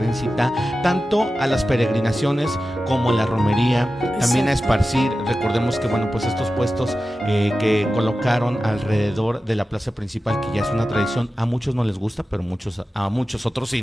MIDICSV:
0, 0, Header, 1, 2, 480
1, 0, Start_track
1, 0, Key_signature, -5, "major"
1, 0, Tempo, 312826
1, 895, Time_signature, 3, 2, 24, 8
1, 7127, Tempo, 319149
1, 11447, Tempo, 347625
1, 14807, Tempo, 327869
1, 16660, End_track
2, 0, Start_track
2, 0, Title_t, "Grand piano"
2, 0, Program_c, 0, 0
2, 0, Control_c, 0, 64, 127
2, 0, Note_on_c, 0, 36, 39
2, 0, Note_on_c, 0, 63, 30
2, 0, Note_on_c, 0, 68, 34
2, 0, Note_on_c, 0, 78, 58
2, 124, Note_on_c, 0, 80, 49
2, 361, Note_off_c, 0, 63, 0
2, 362, Note_off_c, 0, 68, 0
2, 389, Note_on_c, 0, 54, 29
2, 399, Note_on_c, 0, 63, 30
2, 410, Note_on_c, 0, 68, 31
2, 442, Control_c, 0, 64, 0
2, 456, Note_off_c, 0, 36, 0
2, 459, Note_off_c, 0, 78, 0
2, 627, Note_on_c, 0, 82, 64
2, 637, Note_off_c, 0, 80, 0
2, 831, Note_off_c, 0, 54, 0
2, 837, Note_off_c, 0, 63, 0
2, 843, Note_off_c, 0, 68, 0
2, 872, Note_on_c, 0, 80, 70
2, 879, Note_off_c, 0, 82, 0
2, 891, Note_on_c, 0, 37, 45
2, 1114, Note_on_c, 0, 78, 63
2, 1119, Note_off_c, 0, 80, 0
2, 1137, Control_c, 0, 64, 127
2, 1356, Note_off_c, 0, 37, 0
2, 1361, Note_on_c, 0, 80, 61
2, 1364, Note_off_c, 0, 78, 0
2, 1377, Note_on_c, 0, 61, 34
2, 1382, Note_on_c, 0, 68, 36
2, 1394, Control_c, 0, 64, 0
2, 1814, Note_off_c, 0, 61, 0
2, 1816, Note_off_c, 0, 68, 0
2, 1836, Note_on_c, 0, 78, 63
2, 1854, Note_off_c, 0, 80, 0
2, 1864, Note_on_c, 0, 53, 32
2, 1870, Note_on_c, 0, 61, 33
2, 1879, Note_on_c, 0, 68, 33
2, 2076, Note_on_c, 0, 77, 62
2, 2090, Note_off_c, 0, 78, 0
2, 2288, Note_off_c, 0, 53, 0
2, 2291, Note_off_c, 0, 61, 0
2, 2296, Note_off_c, 0, 68, 0
2, 2305, Note_on_c, 0, 75, 60
2, 2320, Note_off_c, 0, 77, 0
2, 2331, Note_on_c, 0, 44, 43
2, 2582, Control_c, 0, 64, 127
2, 2785, Note_on_c, 0, 73, 54
2, 2786, Note_off_c, 0, 44, 0
2, 2787, Note_off_c, 0, 75, 0
2, 2800, Note_on_c, 0, 61, 36
2, 2811, Note_on_c, 0, 68, 38
2, 3241, Note_off_c, 0, 61, 0
2, 3247, Note_off_c, 0, 68, 0
2, 3282, Note_off_c, 0, 73, 0
2, 3294, Note_on_c, 0, 53, 38
2, 3305, Note_on_c, 0, 68, 38
2, 3308, Note_on_c, 0, 61, 36
2, 3310, Control_c, 0, 64, 0
2, 3720, Note_off_c, 0, 53, 0
2, 3726, Note_off_c, 0, 68, 0
2, 3728, Note_off_c, 0, 61, 0
2, 3749, Note_on_c, 0, 85, 66
2, 3768, Note_on_c, 0, 42, 48
2, 4085, Control_c, 0, 64, 127
2, 4227, Note_off_c, 0, 42, 0
2, 4237, Note_on_c, 0, 61, 35
2, 4242, Note_on_c, 0, 70, 41
2, 4455, Note_on_c, 0, 82, 64
2, 4473, Note_off_c, 0, 85, 0
2, 4673, Note_off_c, 0, 61, 0
2, 4676, Note_off_c, 0, 70, 0
2, 4710, Note_off_c, 0, 82, 0
2, 4716, Note_on_c, 0, 84, 74
2, 4727, Note_on_c, 0, 54, 36
2, 4736, Note_on_c, 0, 70, 40
2, 4737, Control_c, 0, 64, 0
2, 4737, Note_on_c, 0, 61, 38
2, 5155, Note_off_c, 0, 54, 0
2, 5160, Note_off_c, 0, 61, 0
2, 5160, Note_off_c, 0, 70, 0
2, 5189, Note_on_c, 0, 82, 72
2, 5197, Note_off_c, 0, 84, 0
2, 5211, Note_on_c, 0, 37, 49
2, 5410, Note_on_c, 0, 80, 77
2, 5431, Note_off_c, 0, 82, 0
2, 5481, Control_c, 0, 64, 127
2, 5670, Note_off_c, 0, 37, 0
2, 5677, Note_on_c, 0, 61, 37
2, 5692, Note_on_c, 0, 70, 39
2, 6120, Note_off_c, 0, 61, 0
2, 6128, Note_off_c, 0, 70, 0
2, 6146, Note_on_c, 0, 78, 69
2, 6156, Note_off_c, 0, 80, 0
2, 6170, Note_on_c, 0, 61, 36
2, 6175, Note_on_c, 0, 54, 37
2, 6182, Control_c, 0, 64, 0
2, 6183, Note_on_c, 0, 70, 42
2, 6603, Note_off_c, 0, 61, 0
2, 6606, Note_off_c, 0, 54, 0
2, 6610, Note_off_c, 0, 70, 0
2, 6613, Note_on_c, 0, 80, 74
2, 6639, Note_off_c, 0, 78, 0
2, 6646, Note_on_c, 0, 41, 51
2, 6978, Control_c, 0, 64, 127
2, 7102, Note_on_c, 0, 77, 70
2, 7109, Note_off_c, 0, 80, 0
2, 7111, Note_off_c, 0, 41, 0
2, 7117, Note_on_c, 0, 61, 39
2, 7128, Note_on_c, 0, 68, 37
2, 7559, Note_off_c, 0, 61, 0
2, 7565, Note_off_c, 0, 68, 0
2, 7584, Note_on_c, 0, 82, 75
2, 7601, Note_off_c, 0, 77, 0
2, 7612, Note_on_c, 0, 56, 35
2, 7615, Note_on_c, 0, 61, 39
2, 7622, Note_on_c, 0, 68, 41
2, 7633, Control_c, 0, 64, 0
2, 8039, Note_off_c, 0, 56, 0
2, 8041, Note_off_c, 0, 61, 0
2, 8044, Note_off_c, 0, 68, 0
2, 8064, Note_on_c, 0, 80, 72
2, 8072, Note_off_c, 0, 82, 0
2, 8087, Note_on_c, 0, 41, 51
2, 8287, Note_on_c, 0, 77, 73
2, 8308, Note_off_c, 0, 80, 0
2, 8369, Control_c, 0, 64, 127
2, 8545, Note_off_c, 0, 41, 0
2, 8553, Note_on_c, 0, 61, 38
2, 8565, Note_on_c, 0, 68, 41
2, 8762, Note_on_c, 0, 75, 56
2, 8786, Note_off_c, 0, 77, 0
2, 8994, Note_off_c, 0, 61, 0
2, 9001, Note_off_c, 0, 68, 0
2, 9012, Note_on_c, 0, 77, 68
2, 9026, Note_off_c, 0, 75, 0
2, 9037, Note_on_c, 0, 56, 34
2, 9038, Note_on_c, 0, 61, 37
2, 9044, Note_on_c, 0, 68, 40
2, 9064, Control_c, 0, 64, 0
2, 9465, Note_off_c, 0, 56, 0
2, 9466, Note_off_c, 0, 61, 0
2, 9469, Note_off_c, 0, 68, 0
2, 9500, Note_off_c, 0, 77, 0
2, 9503, Note_on_c, 0, 78, 67
2, 9508, Note_on_c, 0, 42, 53
2, 9739, Note_on_c, 0, 73, 68
2, 9745, Note_off_c, 0, 78, 0
2, 9833, Control_c, 0, 64, 127
2, 9976, Note_off_c, 0, 42, 0
2, 10009, Note_on_c, 0, 61, 36
2, 10017, Note_on_c, 0, 66, 42
2, 10446, Note_off_c, 0, 61, 0
2, 10451, Note_off_c, 0, 66, 0
2, 10481, Note_off_c, 0, 73, 0
2, 10482, Note_on_c, 0, 75, 59
2, 10499, Note_on_c, 0, 58, 35
2, 10503, Note_on_c, 0, 66, 40
2, 10504, Control_c, 0, 64, 0
2, 10506, Note_on_c, 0, 61, 36
2, 10928, Note_off_c, 0, 58, 0
2, 10930, Note_off_c, 0, 66, 0
2, 10932, Note_off_c, 0, 61, 0
2, 10966, Note_on_c, 0, 77, 63
2, 10967, Note_off_c, 0, 75, 0
2, 10990, Note_on_c, 0, 44, 49
2, 11253, Control_c, 0, 64, 127
2, 11428, Note_on_c, 0, 75, 63
2, 11444, Note_off_c, 0, 44, 0
2, 11446, Note_off_c, 0, 77, 0
2, 11449, Note_on_c, 0, 60, 33
2, 11453, Note_on_c, 0, 63, 34
2, 11867, Note_off_c, 0, 60, 0
2, 11870, Note_off_c, 0, 63, 0
2, 11889, Note_on_c, 0, 72, 51
2, 11904, Note_off_c, 0, 75, 0
2, 11911, Note_on_c, 0, 56, 31
2, 11919, Note_on_c, 0, 60, 32
2, 11919, Note_on_c, 0, 63, 33
2, 11933, Control_c, 0, 64, 0
2, 12340, Note_off_c, 0, 56, 0
2, 12345, Note_off_c, 0, 60, 0
2, 12345, Note_off_c, 0, 63, 0
2, 12356, Note_off_c, 0, 72, 0
2, 12377, Note_on_c, 0, 72, 56
2, 12393, Note_on_c, 0, 61, 30
2, 12396, Note_on_c, 0, 65, 30
2, 12404, Note_on_c, 0, 49, 38
2, 12649, Control_c, 0, 64, 127
2, 12740, Note_off_c, 0, 49, 0
2, 12782, Note_off_c, 0, 61, 0
2, 12784, Note_off_c, 0, 65, 0
2, 12861, Note_on_c, 0, 73, 44
2, 12871, Note_off_c, 0, 72, 0
2, 12877, Note_on_c, 0, 44, 34
2, 13224, Note_off_c, 0, 44, 0
2, 13380, Note_on_c, 0, 37, 35
2, 13385, Control_c, 0, 64, 0
2, 13715, Note_off_c, 0, 37, 0
2, 14141, Control_c, 0, 64, 127
2, 14801, Note_off_c, 0, 73, 0
2, 14831, Control_c, 0, 64, 0
2, 15299, Note_on_c, 0, 85, 60
2, 15313, Note_on_c, 0, 80, 45
2, 15315, Note_on_c, 0, 37, 41
2, 15320, Note_on_c, 0, 73, 48
2, 15582, Control_c, 0, 64, 127
2, 15750, Note_off_c, 0, 80, 0
2, 15753, Note_off_c, 0, 73, 0
2, 15764, Note_on_c, 0, 87, 65
2, 15769, Note_off_c, 0, 37, 0
2, 15775, Note_off_c, 0, 85, 0
2, 15782, Note_on_c, 0, 75, 49
2, 15783, Note_on_c, 0, 65, 39
2, 15785, Note_on_c, 0, 61, 37
2, 16213, Note_off_c, 0, 65, 0
2, 16215, Note_off_c, 0, 61, 0
2, 16227, Note_off_c, 0, 75, 0
2, 16243, Note_on_c, 0, 89, 65
2, 16252, Note_off_c, 0, 87, 0
2, 16259, Note_on_c, 0, 85, 49
2, 16264, Note_on_c, 0, 77, 49
2, 16267, Note_on_c, 0, 61, 32
2, 16269, Note_on_c, 0, 56, 32
2, 16274, Note_on_c, 0, 65, 35
2, 16275, Control_c, 0, 64, 0
2, 16660, Note_off_c, 0, 56, 0
2, 16660, Note_off_c, 0, 61, 0
2, 16660, Note_off_c, 0, 65, 0
2, 16660, Note_off_c, 0, 77, 0
2, 16660, Note_off_c, 0, 85, 0
2, 16660, Note_off_c, 0, 89, 0
2, 16660, End_track
0, 0, End_of_file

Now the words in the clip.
den cita, tanto a las peregrinaciones como a la romería, también a esparcir. Recordemos que, bueno, pues estos puestos eh, que colocaron alrededor de la plaza principal, que ya es una tradición, a muchos no les gusta, pero muchos, a muchos otros sí